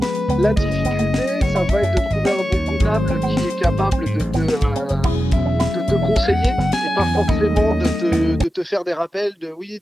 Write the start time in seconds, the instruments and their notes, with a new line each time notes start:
Already playing: tine electric piano F3 G#3 B3 C#4 G#4
0.02 soprano saxophone B4, snare
0.15 closed hi-hat
0.28 slap bass C#2, clean electric guitar B3, closed hi-hat
0.43 closed hi-hat
0.56 slap bass F#1, tine electric piano F#3 A3 C#4 E4 G#4, soprano saxophone D#5, kick, closed hi-hat
0.71 muted clean electric guitar stroke, closed hi-hat
0.84 slap bass F#1, clean electric guitar B3, closed hi-hat
0.99 clean electric guitar A3, closed hi-hat
1.14 muted clean electric guitar stroke, snare
1.27 closed hi-hat
1.41 slap bass F#1, clean electric guitar B3, soprano saxophone C#5, kick, snare, closed hi-hat
1.55 clean electric guitar E4, closed hi-hat
1.69 soprano saxophone E5, muted slap bass stroke, muted clean electric guitar stroke, kick, closed hi-hat
1.82 slap bass F#2, clean electric guitar C#4, closed hi-hat
1.97 clean electric guitar C#4, kick, closed hi-hat
2.10 slap bass G#1, soprano saxophone D#5, closed hi-hat
2.25 clean electric guitar B3, soprano saxophone C#5, snare
2.38 closed hi-hat
2.52 slap bass D#2, muted clean electric guitar stroke, kick, closed hi-hat
2.66 clean electric guitar C#4, closed hi-hat
2.78 slap bass G#1, tine electric piano F#3 A3 C4 D#4 G#4, kick, closed hi-hat
2.83 soprano saxophone C5
2.94 muted clean electric guitar stroke, closed hi-hat
3.08 slap bass G#1, clean electric guitar C4, closed hi-hat
3.22 clean electric guitar B3, closed hi-hat
3.37 muted clean electric guitar stroke, snare
3.50 closed hi-hat
3.63 slap bass G#1, clean electric guitar C4, kick, closed hi-hat
3.78 clean electric guitar D#4, closed hi-hat
3.91 clean electric guitar C4, kick, closed hi-hat
4.06 slap bass G#2, closed hi-hat
4.20 slap bass A1, muted clean electric guitar stroke, closed hi-hat
4.34 slap bass G#1, clean electric guitar B3, snare, closed hi-hat
4.48 snare
4.61 slap bass G#2, kick, closed hi-hat
4.76 clean electric guitar C4, closed hi-hat
4.89 slap bass F#1, closed hi-hat
5.03 slap bass E1, tine electric piano F#3 B3 C#4 E4 G#4, clean electric guitar E4, kick, crash
5.32 slap bass E1, soprano saxophone E5, muted clean electric guitar stroke, kick, closed hi-hat
5.46 clean electric guitar C#4
5.60 clean electric guitar E4, snare, closed hi-hat
5.88 slap bass E1, muted clean electric guitar stroke, closed hi-hat
6.02 clean electric guitar C#4
6.16 clean electric guitar C#4, soprano saxophone F#5, muted slap bass stroke, kick, closed hi-hat
6.29 slap bass E2
6.45 muted clean electric guitar stroke, kick, closed hi-hat
6.58 slap bass F#1, clean electric guitar B3, snare
6.72 soprano saxophone G#5, snare, closed hi-hat
6.87 clean electric guitar C#4
6.99 slap bass E2, muted clean electric guitar stroke, open hi-hat
7.15 clean electric guitar B3
7.28 slap bass D#2, tine electric piano F3 A3 C#4 D#4 A4, clean electric guitar D#4, soprano saxophone D#5, kick, closed hi-hat
7.34 tine electric piano F#3
7.56 slap bass D#2, muted clean electric guitar stroke, kick, closed hi-hat
7.71 clean electric guitar C#4
7.85 snare, closed hi-hat
8.12 slap bass D#2, clean electric guitar A3, snare, closed hi-hat
8.39 slap bass D2, tine electric piano F#3 A3 C4, clean electric guitar C4, kick, closed hi-hat